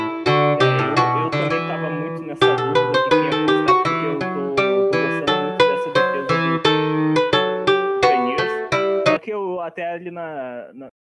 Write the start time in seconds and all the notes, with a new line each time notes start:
Already playing: E4
0.26 D3 F#4
0.60 C3 G4
0.79 A2
0.97 B2 E4 F#4
1.32 D3
1.50 E3
2.41 B2 G4
2.58 A4
2.75 B4
2.94 C5
3.11 D#3 B4
3.32 A4
3.48 G4
3.68 F#4
3.85 E3 E4
4.21 F#3
4.57 G3 G4
4.93 E3
5.27 F#3 A4
5.60 B4
5.95 F#3 C5
6.29 E3
6.65 D#3 A4
7.16 B4
7.33 F#3 A4
7.67 G4
8.03 B3 F#4
8.38 A3
8.72 G3 E4
9.06 F#3 D#4